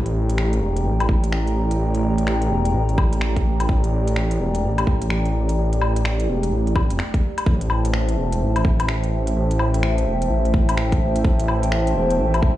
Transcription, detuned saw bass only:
Already playing: A1
0.61 E1
0.85 A1
1.09 A1
1.79 A1
2.51 E1
2.74 A1
3.69 A1
4.40 E1
4.64 A1
4.87 A1
5.58 A1
6.29 E1
6.52 A1
6.76 A1
6.91 E1
7.46 A1
8.17 E1
8.41 A1
8.65 A1
9.36 A1
10.07 E1
10.30 A1
11.25 A1
11.95 E1
12.19 A1
12.42 A1

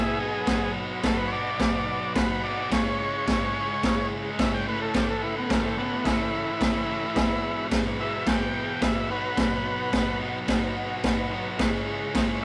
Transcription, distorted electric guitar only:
Already playing: E2 B2 E3
0.19 B2 F#3 B3
0.45 B2 F#3 B3
1.03 B2 F#3 B3
1.31 B2 F#3 B3
1.59 B2 F#3 B3
2.15 B2 F#3 B3
2.43 B2 F#3 B3
2.70 C#3 G#3 C#4
3.27 C#3 G#3 C#4
3.54 C#3 G#3 C#4
3.83 C#3 G#3 C#4
4.39 C#3 G#3 C#4
4.67 A2 E3 A3
4.95 A2 E3 A3
5.51 A2 E3 A3
5.78 A2 E3 A3
6.07 A2 E3 A3
6.61 A2 E3 A3
6.88 A2 E3 A3
7.17 E2 B2 E3
7.72 E2 B2 E3
7.99 E2 B2 E3
8.27 E2 B2 E3
8.83 E2 B2 E3
9.09 B2 F#3 B3
9.36 B2 F#3 B3
9.93 B2 F#3 B3
10.20 B2 F#3 B3
10.47 B2 F#3 B3
11.04 B2 F#3 B3
11.31 B2 F#3 B3
11.60 C#3 G#3 C#4
12.15 C#3 G#3 C#4

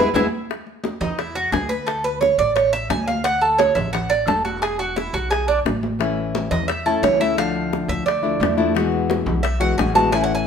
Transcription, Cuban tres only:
0.14 E4 G#4 B4
1.01 D#4
1.19 E4
1.35 F#4
1.52 G#4
1.69 B4
1.87 A4
2.04 B4
2.21 C#5
2.39 D5
2.56 C#5
2.73 E5
2.90 G#5
3.08 F5
3.24 F#5
3.41 A4
3.58 C#5
3.75 E5
3.93 F#5
4.10 D5
4.28 A4
4.45 F#4
4.62 G#4
4.79 F#4
4.96 E4
5.14 F#4
5.31 G#4
5.48 D4
6.51 D#5
6.68 E5
6.86 A4
7.03 C#5
7.21 E5
7.38 F5
7.89 E5
8.06 D5
9.43 E5
9.61 F#5
9.78 G#5
9.95 A5
10.12 G#5
10.24 F#5
10.35 G#5

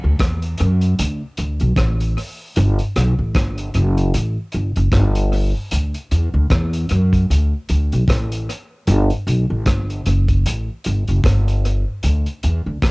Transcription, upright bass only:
0.04 D2
0.20 E2
0.60 F#2
0.99 D2
1.38 D2
1.61 B1
1.77 A1
2.57 G1
2.96 B1
3.19 A1
3.36 G1
3.75 F#1
4.14 A1
4.54 G1
4.77 F#1
4.93 G1
5.72 D2
6.11 E2
6.34 D2
6.51 E2
6.91 F#2
7.30 D2
7.70 D2
7.93 B1
8.08 A1
8.88 G1
9.27 B1
9.50 A1
9.67 G1
10.07 F#1
10.46 A1
10.86 G1
11.08 F#1
11.25 G1
12.04 D2
12.44 E2
12.66 D2
12.83 E2

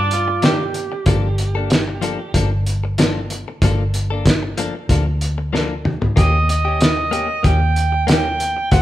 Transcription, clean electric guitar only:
0.28 muted clean electric guitar stroke
0.43 D#3 A#3 D4 G4
0.74 muted clean electric guitar stroke
0.92 muted clean electric guitar stroke
1.07 F3 A#3 D4 A4
1.39 muted clean electric guitar stroke
1.55 A#3 D4 A4
1.71 muted clean electric guitar stroke
1.88 muted clean electric guitar stroke
2.02 F3 A#3 D4 A4
2.19 muted clean electric guitar stroke
2.34 F3 A#3 D4 A4
2.51 muted clean electric guitar stroke
2.84 muted clean electric guitar stroke
2.99 F3 A#3 D4 A4
3.31 muted clean electric guitar stroke
3.48 muted clean electric guitar stroke
3.63 F3 A#3 D4 A4
3.94 muted clean electric guitar stroke
4.10 A#3 D4 A4
4.26 muted clean electric guitar stroke
4.43 muted clean electric guitar stroke
4.58 F3 A#3 D4 A4
4.75 muted clean electric guitar stroke
4.90 F3 A#3 D4 A4
5.06 muted clean electric guitar stroke
5.38 muted clean electric guitar stroke
5.53 F3 A#3 D4 A4
5.85 muted clean electric guitar stroke
6.02 muted clean electric guitar stroke
6.16 A#3 C#4 G4
6.49 muted clean electric guitar stroke
6.65 C#4 G4
6.80 muted clean electric guitar stroke
6.97 muted clean electric guitar stroke
7.11 A#3 C#4 G4
7.28 muted clean electric guitar stroke
7.43 A#3 C#4 G4
7.60 muted clean electric guitar stroke
7.92 muted clean electric guitar stroke
8.07 A#3 C#4 G4
8.39 muted clean electric guitar stroke
8.57 muted clean electric guitar stroke
8.72 F#3 A3 C4 F4

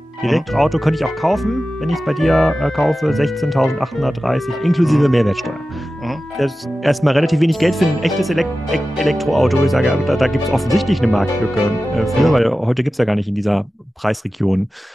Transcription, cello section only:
Already playing: B2
0.49 A2
1.35 B2
2.21 C3
3.09 A2
3.94 A#2
4.84 B2
5.73 E2
6.62 B2
7.53 G2
8.39 D2
9.26 F#2
10.12 F#2
10.99 F#2
11.84 F#2

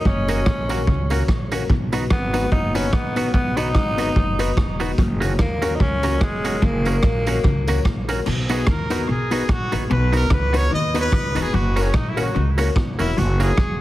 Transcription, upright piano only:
0.28 A#3 C#4 F#4 A#4
0.69 A#3 C#4 F#4 A#4
0.88 F#4 A#4
1.10 A#3 C#4 F#4 A#4
1.51 A#3 C#4 F#4 A#4
1.92 B3 D#4 F#4 B4
2.34 B3 D#4 F#4 B4
2.75 B3 D#4 F#4 B4
3.16 B3 D#4 F#4 B4
3.57 B3 D#4 F#4 B4
3.98 B3 D#4 F#4 B4
4.16 F#4 B4
4.39 B3 D#4 F#4 B4
4.80 B3 D#4 F#4 B4
5.21 A#3 C#4 F#4 A#4
5.62 A#3 C#4 F#4 A#4
6.03 A#3 C#4 F#4 A#4
6.44 A#3 C#4 F#4 A#4
6.85 A#3 C#4 F#4 A#4
7.26 A#3 C#4 F#4 A#4
7.45 F#4 A#4
7.67 A#3 C#4 F#4 A#4
8.08 A#3 C#4 F#4 A#4
8.49 B3 D#4 F#4 B4
8.90 B3 D#4 F#4 B4
9.31 B3 D#4 F#4 B4
9.72 B3 D#4 F#4 B4
10.12 B3 D#4 F#4 B4
10.54 B3 D#4 F#4 B4
10.72 F#4 B4
10.94 B3 D#4 F#4 B4
11.35 B3 D#4 F#4 B4
11.76 A#3 C#4 F#4 A#4
12.16 A#3 C#4 F#4 A#4
12.57 A#3 C#4 F#4 A#4
12.98 A#3 C#4 F#4 A#4
13.39 A#3 C#4 F#4 A#4

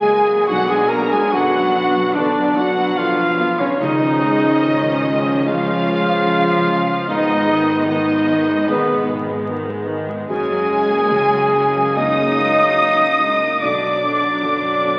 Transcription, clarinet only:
Already playing: G#4
0.47 F#4
0.69 G#4
0.88 A#4
1.11 G#4
1.31 F#4
2.14 D4
2.56 F#4
2.98 F4
3.61 C#4
3.80 D#4
5.45 F4
7.08 D#4
7.90 D#4
8.68 B3
10.30 G#4
11.97 D#5
13.61 D5

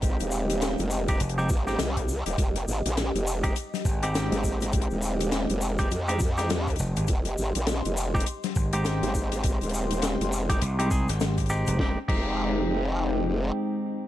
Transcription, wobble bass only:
Already playing: G#1
0.20 D#1
0.79 F1
1.50 G#1
1.80 C2
2.26 D#1
2.38 F1
2.68 G#1
2.86 A#1
3.15 F1
4.32 G#1
4.91 D#1
5.50 F1
5.91 F2
6.52 E2
7.09 F1
7.39 G#1
7.56 A#1
7.86 F1
9.03 G#1
9.62 D#1
10.21 F1
11.79 F1
12.09 F1

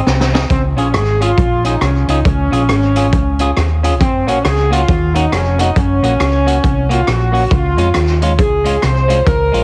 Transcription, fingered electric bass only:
0.07 C2
0.50 C#2
0.77 A#1
0.94 G#1
1.38 A#1
1.81 C2
2.08 C#2
2.25 C#2
2.52 A#1
2.69 G#1
3.13 C#2
3.57 D#2
4.01 F#1
4.27 A#1
4.45 C#2
4.88 D#2
5.32 F1
5.76 F#1
6.02 A#1
6.20 C#2
6.64 C2
7.08 A#1
7.51 C#2
7.78 F2
7.95 D#2
8.39 C#2
8.83 C2
9.26 C#2
9.54 A#1

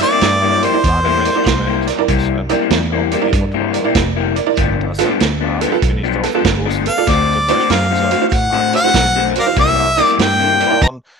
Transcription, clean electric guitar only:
0.01 C3 G3 A#3 E4
0.11 C3 G3 A#3 E4
0.42 C3 G3 A#3 E4
0.63 C3 G3 A#3 E4
1.05 C3 G3 A#3 E4
1.37 C3 G3 A#3 E4
1.67 C3 G3 A#3 E4
1.88 muted clean electric guitar stroke
1.99 muted clean electric guitar stroke
2.09 C3 G3 A#3 E4
2.50 C3 G3 A#3 E4
2.61 C3 G3 A#3 E4
2.92 C3 G3 A#3 E4
3.12 C3 G3 A#3 E4
3.54 C3 G3 A#3 E4
3.85 C3 G3 A#3 E4
4.16 C3 G3 A#3 E4
4.37 muted clean electric guitar stroke
4.48 muted clean electric guitar stroke
4.58 G2 F3 B3 D4
4.99 G2 F3 B3 D4
5.09 G2 F3 B3 D4
5.41 G2 F3 B3 D4
5.62 G2 F3 B3 D4
6.03 G2 F3 B3 D4
6.35 G2 F3 B3 D4
6.66 G2 F3 B3 D4
6.86 muted clean electric guitar stroke
6.97 muted clean electric guitar stroke
7.08 D3 A3 C4 F#4
7.48 D3 A3 C4 F#4
7.59 D3 A3 C4 F#4
7.91 D3 A3 C4 F#4
8.11 D3 A3 C4 F#4
8.53 D3 A3 C4 F#4
8.84 D3 A3 C4 F#4
9.15 D3 A3 C4 F#4
9.36 muted clean electric guitar stroke
9.46 muted clean electric guitar stroke
9.57 C3 G3 A#3 E4
9.98 C3 G3 A#3 E4
10.08 C3 G3 A#3 E4
10.40 C3 G3 A#3 E4
10.60 C3 G3 A#3 E4

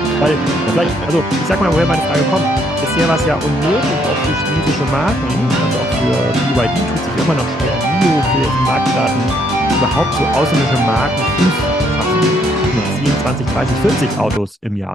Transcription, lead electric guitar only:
Already playing: F4
0.27 D4
0.47 F4
1.75 D5
1.89 G5
2.03 D5
2.16 C5
2.30 D5
2.44 G5
2.58 D5
2.71 D5
2.85 B4
3.63 C5 F5
3.83 A4 D5
4.05 G4 C5
4.26 B4
5.52 C5
5.72 D5
5.94 E5
6.35 F5
7.62 D5
7.84 G5
8.25 A#5
8.46 C6
8.67 G5
9.31 D6
9.53 G5
9.73 A#5
9.94 D6
10.16 G5
10.37 D5
10.58 F5
10.79 G5
10.99 D5
11.21 G4
11.41 A#4
11.63 D5
11.84 A#4
12.04 F#4

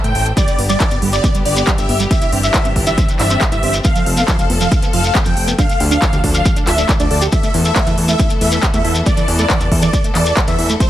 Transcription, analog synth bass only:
0.04 A2
0.15 A1
0.59 G1
0.91 G1
1.02 G1
1.46 G1
1.78 G1
1.89 G1
2.32 G1
2.65 G1
2.76 G1
3.19 G1
3.52 G1
3.63 G1
4.06 F1
4.39 F1
4.50 F1
4.93 F1
5.26 F1
5.37 F1
5.80 D2
6.13 D2
6.24 D2
6.67 D1
7.00 D2
7.11 D2
7.54 E2
7.87 E2
7.98 E2
8.41 E2
8.74 E2
8.85 E2
9.28 E2
9.61 E2
9.72 E2
10.15 E2
10.48 E2
10.59 E2

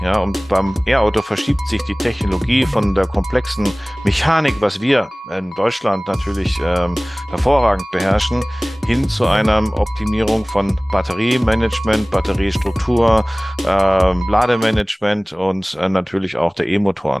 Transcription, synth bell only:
Already playing: B5
0.13 C#6
0.55 B5
0.97 B5
1.17 C#6
1.59 B5
1.79 C#6
2.21 B5
2.62 B5
2.82 C#6
3.24 B5
3.44 C#6
3.86 B5
4.28 B5
4.48 C#6
4.90 B5
5.11 C#6
5.51 B5
5.93 B5
6.13 C#6
6.56 B5
6.75 C#6
7.17 B5
7.59 B5
7.79 C#6
8.21 B5
8.41 C#6
8.83 B5
9.24 B5
9.44 C#6
9.86 B5
10.06 C#6
10.49 B5
10.90 B5
11.10 C#6
11.52 B5
11.73 C#6
12.13 B5
12.55 B5
12.76 C#6
13.18 B5
13.38 C#6
13.79 B5
14.21 B5
14.41 C#6

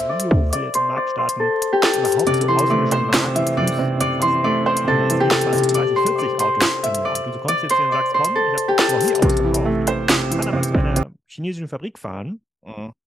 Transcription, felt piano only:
2.27 C3
2.49 E3
2.70 A3
2.92 C5
3.14 C3
3.35 E3
3.57 C3
3.79 C3
4.01 C3
4.23 E3
4.44 A3
4.66 C5
4.87 C3
5.09 E3
5.31 C3
5.53 C3
9.22 C3
9.44 E3
9.65 A3
9.88 C5
10.10 C3
10.31 E3
10.53 C3
10.74 C3
10.96 C3

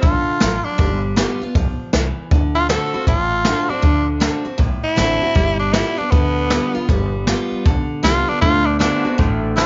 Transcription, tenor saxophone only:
0.01 F4
0.64 D4
2.55 F4
2.69 A4
3.08 F4
3.69 D4
4.84 E4
5.59 D4
5.73 E4
5.98 D4
6.11 B3
8.04 F4
8.29 D4
8.41 F4
8.66 D4
8.80 D4
9.56 F4

